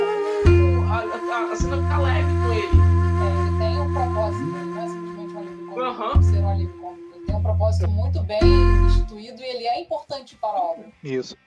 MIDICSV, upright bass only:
0, 0, Header, 1, 2, 480
1, 0, Start_track
1, 0, Key_signature, -4, "minor"
1, 0, Tempo, 500000
1, 10953, End_track
2, 0, Start_track
2, 0, Title_t, "Upright bass"
2, 0, Program_c, 0, 32
2, 0, Note_on_c, 0, 53, 74
2, 152, Note_off_c, 0, 53, 0
2, 432, Note_on_c, 0, 41, 84
2, 887, Note_off_c, 0, 41, 0
2, 1536, Note_on_c, 0, 41, 81
2, 2439, Note_off_c, 0, 41, 0
2, 2619, Note_on_c, 0, 41, 86
2, 4260, Note_off_c, 0, 41, 0
2, 4260, Note_on_c, 0, 53, 77
2, 5617, Note_off_c, 0, 53, 0
2, 5903, Note_on_c, 0, 41, 84
2, 6355, Note_off_c, 0, 41, 0
2, 6993, Note_on_c, 0, 41, 74
2, 7897, Note_off_c, 0, 41, 0
2, 8083, Note_on_c, 0, 29, 82
2, 8592, Note_off_c, 0, 29, 0
2, 10953, End_track
0, 0, End_of_file